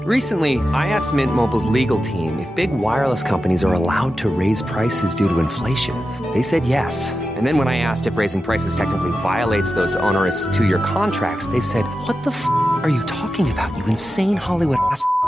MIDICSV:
0, 0, Header, 1, 10, 480
1, 0, Start_track
1, 0, Tempo, 356295
1, 758, Time_signature, 3, 2, 24, 8
1, 1696, Tempo, 333148
1, 6496, Tempo, 325203
1, 10336, Tempo, 316790
1, 12736, Tempo, 329308
1, 17056, Tempo, 332963
1, 19936, Tempo, 357995
1, 21485, End_track
2, 0, Start_track
2, 0, Title_t, "Flute"
2, 0, Program_c, 0, 73
2, 262, Note_on_c, 0, 81, 66
2, 721, Note_off_c, 0, 81, 0
2, 744, Note_on_c, 0, 86, 97
2, 1671, Note_off_c, 0, 86, 0
2, 1705, Note_on_c, 0, 83, 76
2, 2182, Note_on_c, 0, 81, 66
2, 2204, Note_off_c, 0, 83, 0
2, 3131, Note_on_c, 0, 79, 76
2, 3152, Note_off_c, 0, 81, 0
2, 3590, Note_off_c, 0, 79, 0
2, 3597, Note_on_c, 0, 78, 80
2, 5715, Note_off_c, 0, 78, 0
2, 6009, Note_on_c, 0, 81, 65
2, 6464, Note_off_c, 0, 81, 0
2, 6492, Note_on_c, 0, 88, 86
2, 7481, Note_on_c, 0, 85, 80
2, 7503, Note_off_c, 0, 88, 0
2, 7955, Note_on_c, 0, 83, 77
2, 7977, Note_off_c, 0, 85, 0
2, 8919, Note_on_c, 0, 81, 73
2, 8942, Note_off_c, 0, 83, 0
2, 9376, Note_off_c, 0, 81, 0
2, 9396, Note_on_c, 0, 79, 81
2, 11502, Note_off_c, 0, 79, 0
2, 12273, Note_on_c, 0, 88, 93
2, 12755, Note_on_c, 0, 86, 96
2, 12777, Note_off_c, 0, 88, 0
2, 13245, Note_on_c, 0, 85, 83
2, 13267, Note_off_c, 0, 86, 0
2, 13728, Note_on_c, 0, 90, 100
2, 13749, Note_off_c, 0, 85, 0
2, 15156, Note_on_c, 0, 88, 95
2, 15178, Note_off_c, 0, 90, 0
2, 16140, Note_on_c, 0, 86, 83
2, 16162, Note_off_c, 0, 88, 0
2, 16580, Note_off_c, 0, 86, 0
2, 16589, Note_on_c, 0, 85, 83
2, 17062, Note_on_c, 0, 83, 76
2, 17083, Note_off_c, 0, 85, 0
2, 17534, Note_off_c, 0, 83, 0
2, 17543, Note_on_c, 0, 83, 70
2, 18043, Note_on_c, 0, 88, 78
2, 18065, Note_off_c, 0, 83, 0
2, 18990, Note_on_c, 0, 85, 66
2, 19011, Note_off_c, 0, 88, 0
2, 19459, Note_off_c, 0, 85, 0
2, 19478, Note_on_c, 0, 83, 59
2, 19944, Note_on_c, 0, 82, 59
2, 19964, Note_off_c, 0, 83, 0
2, 20415, Note_on_c, 0, 80, 51
2, 20435, Note_off_c, 0, 82, 0
2, 20871, Note_on_c, 0, 78, 53
2, 20891, Note_off_c, 0, 80, 0
2, 21485, Note_off_c, 0, 78, 0
2, 21485, End_track
3, 0, Start_track
3, 0, Title_t, "Violin section"
3, 0, Program_c, 1, 48
3, 286, Note_on_c, 1, 69, 44
3, 394, Note_off_c, 1, 69, 0
3, 1234, Note_on_c, 1, 69, 48
3, 1341, Note_off_c, 1, 69, 0
3, 1711, Note_on_c, 1, 69, 54
3, 1827, Note_off_c, 1, 69, 0
3, 2658, Note_on_c, 1, 69, 51
3, 2773, Note_off_c, 1, 69, 0
3, 3160, Note_on_c, 1, 69, 56
3, 3276, Note_off_c, 1, 69, 0
3, 4088, Note_on_c, 1, 69, 48
3, 4204, Note_off_c, 1, 69, 0
3, 4577, Note_on_c, 1, 69, 59
3, 4692, Note_off_c, 1, 69, 0
3, 5514, Note_on_c, 1, 69, 49
3, 5629, Note_off_c, 1, 69, 0
3, 6020, Note_on_c, 1, 69, 62
3, 6136, Note_off_c, 1, 69, 0
3, 6972, Note_on_c, 1, 76, 53
3, 7091, Note_off_c, 1, 76, 0
3, 7466, Note_on_c, 1, 76, 59
3, 7584, Note_off_c, 1, 76, 0
3, 8427, Note_on_c, 1, 75, 49
3, 8545, Note_off_c, 1, 75, 0
3, 8922, Note_on_c, 1, 75, 62
3, 9040, Note_off_c, 1, 75, 0
3, 9857, Note_on_c, 1, 76, 49
3, 9976, Note_off_c, 1, 76, 0
3, 10356, Note_on_c, 1, 76, 58
3, 10477, Note_off_c, 1, 76, 0
3, 11289, Note_on_c, 1, 76, 53
3, 11411, Note_off_c, 1, 76, 0
3, 11814, Note_on_c, 1, 76, 65
3, 11935, Note_off_c, 1, 76, 0
3, 12735, Note_on_c, 1, 76, 54
3, 12851, Note_off_c, 1, 76, 0
3, 13233, Note_on_c, 1, 76, 56
3, 13349, Note_off_c, 1, 76, 0
3, 14181, Note_on_c, 1, 76, 52
3, 14298, Note_off_c, 1, 76, 0
3, 14690, Note_on_c, 1, 76, 61
3, 14807, Note_off_c, 1, 76, 0
3, 15634, Note_on_c, 1, 79, 48
3, 15750, Note_off_c, 1, 79, 0
3, 16132, Note_on_c, 1, 79, 59
3, 16248, Note_off_c, 1, 79, 0
3, 17077, Note_on_c, 1, 79, 51
3, 17192, Note_off_c, 1, 79, 0
3, 17555, Note_on_c, 1, 79, 55
3, 17670, Note_off_c, 1, 79, 0
3, 18510, Note_on_c, 1, 79, 42
3, 18626, Note_off_c, 1, 79, 0
3, 18975, Note_on_c, 1, 79, 45
3, 19090, Note_off_c, 1, 79, 0
3, 19930, Note_on_c, 1, 77, 35
3, 20037, Note_off_c, 1, 77, 0
3, 20398, Note_on_c, 1, 77, 41
3, 20505, Note_off_c, 1, 77, 0
3, 21379, Note_on_c, 1, 73, 31
3, 21485, Note_off_c, 1, 73, 0
3, 21485, End_track
4, 0, Start_track
4, 0, Title_t, "Cor anglais"
4, 0, Program_c, 2, 69
4, 0, Note_on_c, 2, 74, 73
4, 469, Note_off_c, 2, 74, 0
4, 21485, End_track
5, 0, Start_track
5, 0, Title_t, "Violin section"
5, 0, Program_c, 3, 48
5, 0, Note_on_c, 3, 74, 60
5, 514, Note_off_c, 3, 74, 0
5, 1217, Note_on_c, 3, 62, 49
5, 1228, Note_on_c, 3, 66, 52
5, 1325, Note_off_c, 3, 62, 0
5, 1335, Note_off_c, 3, 66, 0
5, 1704, Note_on_c, 3, 62, 50
5, 1714, Note_on_c, 3, 66, 46
5, 1819, Note_off_c, 3, 62, 0
5, 1829, Note_off_c, 3, 66, 0
5, 2656, Note_on_c, 3, 67, 52
5, 2663, Note_on_c, 3, 61, 51
5, 2771, Note_off_c, 3, 67, 0
5, 2778, Note_off_c, 3, 61, 0
5, 3146, Note_on_c, 3, 61, 48
5, 3149, Note_on_c, 3, 67, 50
5, 3262, Note_off_c, 3, 61, 0
5, 3265, Note_off_c, 3, 67, 0
5, 4067, Note_on_c, 3, 62, 47
5, 4072, Note_on_c, 3, 66, 48
5, 4183, Note_off_c, 3, 62, 0
5, 4187, Note_off_c, 3, 66, 0
5, 4554, Note_on_c, 3, 66, 50
5, 4559, Note_on_c, 3, 62, 50
5, 4670, Note_off_c, 3, 66, 0
5, 4674, Note_off_c, 3, 62, 0
5, 5524, Note_on_c, 3, 66, 45
5, 5530, Note_on_c, 3, 62, 45
5, 5640, Note_off_c, 3, 66, 0
5, 5645, Note_off_c, 3, 62, 0
5, 6018, Note_on_c, 3, 62, 48
5, 6022, Note_on_c, 3, 66, 44
5, 6133, Note_off_c, 3, 62, 0
5, 6137, Note_off_c, 3, 66, 0
5, 6980, Note_on_c, 3, 67, 51
5, 6984, Note_on_c, 3, 59, 51
5, 7098, Note_off_c, 3, 67, 0
5, 7102, Note_off_c, 3, 59, 0
5, 7493, Note_on_c, 3, 59, 49
5, 7503, Note_on_c, 3, 67, 46
5, 7611, Note_off_c, 3, 59, 0
5, 7621, Note_off_c, 3, 67, 0
5, 8416, Note_on_c, 3, 69, 55
5, 8419, Note_on_c, 3, 59, 52
5, 8535, Note_off_c, 3, 69, 0
5, 8537, Note_off_c, 3, 59, 0
5, 8930, Note_on_c, 3, 59, 48
5, 8933, Note_on_c, 3, 69, 50
5, 9048, Note_off_c, 3, 59, 0
5, 9051, Note_off_c, 3, 69, 0
5, 9868, Note_on_c, 3, 59, 50
5, 9870, Note_on_c, 3, 67, 54
5, 9986, Note_off_c, 3, 59, 0
5, 9988, Note_off_c, 3, 67, 0
5, 10355, Note_on_c, 3, 59, 49
5, 10358, Note_on_c, 3, 67, 53
5, 10476, Note_off_c, 3, 59, 0
5, 10479, Note_off_c, 3, 67, 0
5, 11296, Note_on_c, 3, 67, 56
5, 11302, Note_on_c, 3, 59, 49
5, 11417, Note_off_c, 3, 67, 0
5, 11423, Note_off_c, 3, 59, 0
5, 11787, Note_on_c, 3, 59, 56
5, 11788, Note_on_c, 3, 67, 57
5, 11908, Note_off_c, 3, 59, 0
5, 11909, Note_off_c, 3, 67, 0
5, 12754, Note_on_c, 3, 67, 57
5, 12761, Note_on_c, 3, 61, 52
5, 12871, Note_off_c, 3, 67, 0
5, 12878, Note_off_c, 3, 61, 0
5, 13244, Note_on_c, 3, 61, 48
5, 13249, Note_on_c, 3, 67, 55
5, 13361, Note_off_c, 3, 61, 0
5, 13366, Note_off_c, 3, 67, 0
5, 14183, Note_on_c, 3, 58, 52
5, 14191, Note_on_c, 3, 67, 54
5, 14300, Note_off_c, 3, 58, 0
5, 14308, Note_off_c, 3, 67, 0
5, 14684, Note_on_c, 3, 67, 56
5, 14697, Note_on_c, 3, 58, 48
5, 14800, Note_off_c, 3, 67, 0
5, 14813, Note_off_c, 3, 58, 0
5, 15604, Note_on_c, 3, 59, 52
5, 15614, Note_on_c, 3, 67, 46
5, 15721, Note_off_c, 3, 59, 0
5, 15731, Note_off_c, 3, 67, 0
5, 16111, Note_on_c, 3, 67, 52
5, 16112, Note_on_c, 3, 59, 51
5, 16227, Note_off_c, 3, 67, 0
5, 16229, Note_off_c, 3, 59, 0
5, 17038, Note_on_c, 3, 59, 44
5, 17038, Note_on_c, 3, 67, 52
5, 17153, Note_off_c, 3, 67, 0
5, 17154, Note_off_c, 3, 59, 0
5, 17523, Note_on_c, 3, 59, 44
5, 17526, Note_on_c, 3, 67, 47
5, 17638, Note_off_c, 3, 59, 0
5, 17642, Note_off_c, 3, 67, 0
5, 18488, Note_on_c, 3, 61, 44
5, 18500, Note_on_c, 3, 67, 42
5, 18603, Note_off_c, 3, 61, 0
5, 18615, Note_off_c, 3, 67, 0
5, 18974, Note_on_c, 3, 61, 37
5, 18975, Note_on_c, 3, 67, 36
5, 19090, Note_off_c, 3, 61, 0
5, 19090, Note_off_c, 3, 67, 0
5, 19935, Note_on_c, 3, 62, 36
5, 19941, Note_on_c, 3, 68, 38
5, 20043, Note_off_c, 3, 62, 0
5, 20049, Note_off_c, 3, 68, 0
5, 20413, Note_on_c, 3, 62, 33
5, 20414, Note_on_c, 3, 68, 32
5, 20521, Note_off_c, 3, 62, 0
5, 20521, Note_off_c, 3, 68, 0
5, 21381, Note_on_c, 3, 66, 46
5, 21485, Note_off_c, 3, 66, 0
5, 21485, End_track
6, 0, Start_track
6, 0, Title_t, "Harp"
6, 0, Program_c, 4, 46
6, 0, Note_on_c, 4, 50, 45
6, 0, Note_on_c, 4, 66, 36
6, 0, Note_on_c, 4, 69, 42
6, 20, Note_on_c, 4, 62, 38
6, 271, Note_on_c, 4, 61, 32
6, 503, Note_off_c, 4, 62, 0
6, 519, Note_on_c, 4, 62, 37
6, 692, Note_off_c, 4, 61, 0
6, 745, Note_off_c, 4, 50, 0
6, 761, Note_on_c, 4, 50, 56
6, 975, Note_off_c, 4, 62, 0
6, 991, Note_on_c, 4, 62, 47
6, 1213, Note_off_c, 4, 66, 0
6, 1229, Note_on_c, 4, 66, 49
6, 1441, Note_off_c, 4, 69, 0
6, 1458, Note_on_c, 4, 69, 52
6, 1672, Note_off_c, 4, 66, 0
6, 1688, Note_on_c, 4, 66, 46
6, 1919, Note_off_c, 4, 62, 0
6, 1936, Note_on_c, 4, 62, 53
6, 2167, Note_on_c, 4, 45, 55
6, 2187, Note_off_c, 4, 66, 0
6, 2189, Note_off_c, 4, 62, 0
6, 2193, Note_off_c, 4, 50, 0
6, 2399, Note_on_c, 4, 61, 42
6, 2653, Note_on_c, 4, 67, 49
6, 2879, Note_off_c, 4, 69, 0
6, 2897, Note_on_c, 4, 69, 51
6, 3128, Note_off_c, 4, 67, 0
6, 3146, Note_on_c, 4, 67, 49
6, 3359, Note_off_c, 4, 61, 0
6, 3376, Note_on_c, 4, 61, 49
6, 3603, Note_on_c, 4, 50, 57
6, 3606, Note_off_c, 4, 45, 0
6, 3615, Note_off_c, 4, 61, 0
6, 3616, Note_off_c, 4, 67, 0
6, 3834, Note_on_c, 4, 62, 46
6, 4084, Note_on_c, 4, 66, 46
6, 4317, Note_off_c, 4, 69, 0
6, 4334, Note_on_c, 4, 69, 49
6, 4563, Note_off_c, 4, 66, 0
6, 4580, Note_on_c, 4, 66, 46
6, 4794, Note_off_c, 4, 62, 0
6, 4812, Note_on_c, 4, 62, 45
6, 5020, Note_off_c, 4, 50, 0
6, 5038, Note_on_c, 4, 50, 55
6, 5259, Note_on_c, 4, 57, 42
6, 5487, Note_off_c, 4, 66, 0
6, 5504, Note_on_c, 4, 66, 51
6, 5736, Note_off_c, 4, 69, 0
6, 5754, Note_on_c, 4, 69, 46
6, 5983, Note_off_c, 4, 66, 0
6, 6000, Note_on_c, 4, 66, 46
6, 6232, Note_off_c, 4, 62, 0
6, 6249, Note_on_c, 4, 62, 50
6, 6492, Note_on_c, 4, 52, 55
6, 6511, Note_off_c, 4, 57, 0
6, 6513, Note_off_c, 4, 62, 0
6, 6513, Note_off_c, 4, 69, 0
6, 6514, Note_off_c, 4, 66, 0
6, 6515, Note_off_c, 4, 50, 0
6, 6728, Note_on_c, 4, 59, 43
6, 6979, Note_on_c, 4, 67, 46
6, 7226, Note_off_c, 4, 59, 0
6, 7244, Note_on_c, 4, 59, 50
6, 7470, Note_off_c, 4, 67, 0
6, 7488, Note_on_c, 4, 67, 46
6, 7700, Note_off_c, 4, 59, 0
6, 7718, Note_on_c, 4, 59, 50
6, 7950, Note_on_c, 4, 47, 51
6, 7954, Note_off_c, 4, 52, 0
6, 7963, Note_off_c, 4, 67, 0
6, 8167, Note_off_c, 4, 59, 0
6, 8185, Note_on_c, 4, 59, 47
6, 8423, Note_on_c, 4, 63, 51
6, 8666, Note_on_c, 4, 69, 47
6, 8898, Note_off_c, 4, 63, 0
6, 8916, Note_on_c, 4, 63, 51
6, 9133, Note_off_c, 4, 59, 0
6, 9151, Note_on_c, 4, 59, 50
6, 9377, Note_on_c, 4, 40, 54
6, 9390, Note_off_c, 4, 69, 0
6, 9392, Note_off_c, 4, 63, 0
6, 9393, Note_off_c, 4, 47, 0
6, 9606, Note_off_c, 4, 59, 0
6, 9624, Note_on_c, 4, 59, 48
6, 9866, Note_on_c, 4, 64, 50
6, 10102, Note_on_c, 4, 67, 53
6, 10332, Note_off_c, 4, 64, 0
6, 10350, Note_on_c, 4, 64, 49
6, 10571, Note_off_c, 4, 59, 0
6, 10589, Note_on_c, 4, 59, 49
6, 10805, Note_off_c, 4, 40, 0
6, 10823, Note_on_c, 4, 40, 62
6, 11061, Note_on_c, 4, 47, 49
6, 11287, Note_off_c, 4, 64, 0
6, 11305, Note_on_c, 4, 64, 50
6, 11552, Note_off_c, 4, 67, 0
6, 11570, Note_on_c, 4, 67, 53
6, 11790, Note_off_c, 4, 64, 0
6, 11808, Note_on_c, 4, 64, 47
6, 12037, Note_off_c, 4, 59, 0
6, 12055, Note_on_c, 4, 59, 57
6, 12262, Note_off_c, 4, 40, 0
6, 12280, Note_on_c, 4, 40, 53
6, 12285, Note_off_c, 4, 47, 0
6, 12289, Note_off_c, 4, 59, 0
6, 12503, Note_on_c, 4, 61, 47
6, 12730, Note_off_c, 4, 64, 0
6, 12747, Note_on_c, 4, 64, 48
6, 12976, Note_off_c, 4, 67, 0
6, 12993, Note_on_c, 4, 67, 55
6, 13227, Note_off_c, 4, 64, 0
6, 13245, Note_on_c, 4, 64, 55
6, 13463, Note_off_c, 4, 61, 0
6, 13480, Note_on_c, 4, 61, 51
6, 13740, Note_on_c, 4, 42, 61
6, 13741, Note_off_c, 4, 40, 0
6, 13966, Note_on_c, 4, 58, 44
6, 14192, Note_off_c, 4, 64, 0
6, 14209, Note_on_c, 4, 64, 54
6, 14451, Note_off_c, 4, 67, 0
6, 14469, Note_on_c, 4, 67, 51
6, 14686, Note_off_c, 4, 64, 0
6, 14703, Note_on_c, 4, 64, 54
6, 14923, Note_off_c, 4, 58, 0
6, 14941, Note_on_c, 4, 58, 51
6, 15169, Note_off_c, 4, 61, 0
6, 15170, Note_on_c, 4, 43, 56
6, 15177, Note_off_c, 4, 58, 0
6, 15179, Note_off_c, 4, 64, 0
6, 15180, Note_off_c, 4, 42, 0
6, 15891, Note_off_c, 4, 67, 0
6, 15908, Note_on_c, 4, 67, 47
6, 16137, Note_on_c, 4, 62, 48
6, 16361, Note_on_c, 4, 59, 50
6, 16570, Note_off_c, 4, 43, 0
6, 16587, Note_on_c, 4, 43, 60
6, 16822, Note_on_c, 4, 50, 46
6, 17041, Note_off_c, 4, 62, 0
6, 17059, Note_on_c, 4, 62, 49
6, 17294, Note_off_c, 4, 67, 0
6, 17311, Note_on_c, 4, 67, 46
6, 17528, Note_off_c, 4, 62, 0
6, 17545, Note_on_c, 4, 62, 45
6, 17775, Note_off_c, 4, 59, 0
6, 17792, Note_on_c, 4, 59, 48
6, 18021, Note_on_c, 4, 40, 52
6, 18050, Note_off_c, 4, 59, 0
6, 18050, Note_off_c, 4, 62, 0
6, 18053, Note_off_c, 4, 43, 0
6, 18054, Note_off_c, 4, 50, 0
6, 18256, Note_on_c, 4, 61, 38
6, 18499, Note_on_c, 4, 64, 38
6, 18734, Note_off_c, 4, 67, 0
6, 18751, Note_on_c, 4, 67, 45
6, 18983, Note_off_c, 4, 64, 0
6, 19001, Note_on_c, 4, 64, 39
6, 19221, Note_off_c, 4, 61, 0
6, 19238, Note_on_c, 4, 61, 41
6, 19467, Note_on_c, 4, 41, 42
6, 19476, Note_off_c, 4, 40, 0
6, 19480, Note_off_c, 4, 67, 0
6, 19482, Note_off_c, 4, 61, 0
6, 19482, Note_off_c, 4, 64, 0
6, 19699, Note_on_c, 4, 59, 35
6, 19942, Note_on_c, 4, 62, 38
6, 20182, Note_on_c, 4, 68, 35
6, 20406, Note_off_c, 4, 62, 0
6, 20422, Note_on_c, 4, 62, 30
6, 20644, Note_off_c, 4, 59, 0
6, 20660, Note_on_c, 4, 59, 33
6, 20888, Note_on_c, 4, 42, 36
6, 20894, Note_off_c, 4, 41, 0
6, 20898, Note_off_c, 4, 68, 0
6, 20901, Note_off_c, 4, 62, 0
6, 20902, Note_off_c, 4, 59, 0
6, 21117, Note_on_c, 4, 58, 30
6, 21383, Note_on_c, 4, 61, 30
6, 21485, Note_off_c, 4, 42, 0
6, 21485, Note_off_c, 4, 58, 0
6, 21485, Note_off_c, 4, 61, 0
6, 21485, End_track
7, 0, Start_track
7, 0, Title_t, "Viola section"
7, 0, Program_c, 5, 48
7, 253, Note_on_c, 5, 62, 43
7, 257, Note_on_c, 5, 66, 36
7, 258, Note_on_c, 5, 57, 63
7, 361, Note_off_c, 5, 62, 0
7, 365, Note_off_c, 5, 66, 0
7, 719, Note_off_c, 5, 57, 0
7, 755, Note_on_c, 5, 62, 79
7, 1695, Note_off_c, 5, 62, 0
7, 1706, Note_on_c, 5, 59, 75
7, 2170, Note_on_c, 5, 57, 62
7, 2178, Note_off_c, 5, 59, 0
7, 3132, Note_off_c, 5, 57, 0
7, 3139, Note_on_c, 5, 55, 63
7, 3594, Note_off_c, 5, 55, 0
7, 3602, Note_on_c, 5, 54, 63
7, 5718, Note_off_c, 5, 54, 0
7, 6015, Note_on_c, 5, 57, 70
7, 6468, Note_off_c, 5, 57, 0
7, 6493, Note_on_c, 5, 64, 74
7, 7452, Note_off_c, 5, 64, 0
7, 7471, Note_on_c, 5, 61, 78
7, 7936, Note_off_c, 5, 61, 0
7, 7941, Note_on_c, 5, 59, 70
7, 8887, Note_off_c, 5, 59, 0
7, 8909, Note_on_c, 5, 57, 64
7, 9362, Note_on_c, 5, 55, 70
7, 9371, Note_off_c, 5, 57, 0
7, 11484, Note_off_c, 5, 55, 0
7, 12259, Note_on_c, 5, 64, 74
7, 12705, Note_off_c, 5, 64, 0
7, 12751, Note_on_c, 5, 62, 70
7, 13233, Note_off_c, 5, 62, 0
7, 13242, Note_on_c, 5, 61, 74
7, 13709, Note_off_c, 5, 61, 0
7, 13718, Note_on_c, 5, 66, 88
7, 15151, Note_off_c, 5, 66, 0
7, 15158, Note_on_c, 5, 64, 82
7, 16104, Note_off_c, 5, 64, 0
7, 16125, Note_on_c, 5, 62, 71
7, 16581, Note_on_c, 5, 61, 69
7, 16583, Note_off_c, 5, 62, 0
7, 17046, Note_off_c, 5, 61, 0
7, 17069, Note_on_c, 5, 59, 59
7, 17540, Note_off_c, 5, 59, 0
7, 17557, Note_on_c, 5, 59, 60
7, 18027, Note_off_c, 5, 59, 0
7, 18037, Note_on_c, 5, 64, 66
7, 19000, Note_off_c, 5, 64, 0
7, 19001, Note_on_c, 5, 61, 55
7, 19465, Note_off_c, 5, 61, 0
7, 19471, Note_on_c, 5, 59, 55
7, 19940, Note_off_c, 5, 59, 0
7, 19943, Note_on_c, 5, 58, 46
7, 20399, Note_off_c, 5, 58, 0
7, 20420, Note_on_c, 5, 56, 41
7, 20881, Note_off_c, 5, 56, 0
7, 20899, Note_on_c, 5, 54, 43
7, 21485, Note_off_c, 5, 54, 0
7, 21485, End_track
8, 0, Start_track
8, 0, Title_t, "Timpani"
8, 0, Program_c, 6, 47
8, 7936, Note_on_c, 6, 47, 67
8, 8609, Note_off_c, 6, 47, 0
8, 13712, Note_on_c, 6, 42, 64
8, 14380, Note_off_c, 6, 42, 0
8, 20891, Note_on_c, 6, 42, 45
8, 21485, Note_off_c, 6, 42, 0
8, 21485, End_track
9, 0, Start_track
9, 0, Title_t, "Cello section"
9, 0, Program_c, 7, 48
9, 765, Note_on_c, 7, 50, 68
9, 1144, Note_off_c, 7, 50, 0
9, 2186, Note_on_c, 7, 45, 67
9, 2572, Note_off_c, 7, 45, 0
9, 3611, Note_on_c, 7, 38, 68
9, 3998, Note_off_c, 7, 38, 0
9, 5043, Note_on_c, 7, 38, 69
9, 5429, Note_off_c, 7, 38, 0
9, 6493, Note_on_c, 7, 40, 66
9, 6897, Note_off_c, 7, 40, 0
9, 7950, Note_on_c, 7, 47, 66
9, 8334, Note_off_c, 7, 47, 0
9, 9392, Note_on_c, 7, 40, 67
9, 9773, Note_off_c, 7, 40, 0
9, 10819, Note_on_c, 7, 40, 67
9, 11205, Note_off_c, 7, 40, 0
9, 12268, Note_on_c, 7, 40, 62
9, 12659, Note_off_c, 7, 40, 0
9, 13722, Note_on_c, 7, 42, 61
9, 14107, Note_off_c, 7, 42, 0
9, 15160, Note_on_c, 7, 43, 69
9, 15549, Note_off_c, 7, 43, 0
9, 16594, Note_on_c, 7, 43, 69
9, 16980, Note_off_c, 7, 43, 0
9, 18037, Note_on_c, 7, 40, 60
9, 18427, Note_off_c, 7, 40, 0
9, 19467, Note_on_c, 7, 41, 44
9, 19855, Note_off_c, 7, 41, 0
9, 20891, Note_on_c, 7, 42, 39
9, 21288, Note_off_c, 7, 42, 0
9, 21485, End_track
10, 0, Start_track
10, 0, Title_t, "Double bass section"
10, 0, Program_c, 8, 48
10, 752, Note_on_c, 8, 38, 75
10, 1137, Note_off_c, 8, 38, 0
10, 2174, Note_on_c, 8, 33, 72
10, 2566, Note_off_c, 8, 33, 0
10, 3595, Note_on_c, 8, 38, 70
10, 3990, Note_off_c, 8, 38, 0
10, 5030, Note_on_c, 8, 38, 68
10, 5423, Note_off_c, 8, 38, 0
10, 6489, Note_on_c, 8, 28, 69
10, 6895, Note_off_c, 8, 28, 0
10, 7936, Note_on_c, 8, 35, 74
10, 8327, Note_off_c, 8, 35, 0
10, 9381, Note_on_c, 8, 28, 67
10, 9767, Note_off_c, 8, 28, 0
10, 10811, Note_on_c, 8, 28, 74
10, 11201, Note_off_c, 8, 28, 0
10, 12258, Note_on_c, 8, 28, 69
10, 12654, Note_off_c, 8, 28, 0
10, 13712, Note_on_c, 8, 30, 66
10, 14102, Note_off_c, 8, 30, 0
10, 15146, Note_on_c, 8, 31, 67
10, 15542, Note_off_c, 8, 31, 0
10, 16581, Note_on_c, 8, 31, 68
10, 16973, Note_off_c, 8, 31, 0
10, 18024, Note_on_c, 8, 28, 61
10, 18420, Note_off_c, 8, 28, 0
10, 19461, Note_on_c, 8, 29, 53
10, 19852, Note_off_c, 8, 29, 0
10, 20878, Note_on_c, 8, 30, 47
10, 21281, Note_off_c, 8, 30, 0
10, 21485, End_track
0, 0, End_of_file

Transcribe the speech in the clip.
Recently, I asked Mint Mobile's legal team if big wireless companies are allowed to raise prices due to inflation. They said yes. And then when I asked if raising prices technically violates those onerous two-year contracts, they said, "What the f*** are you talking about? You insane Hollywood ass."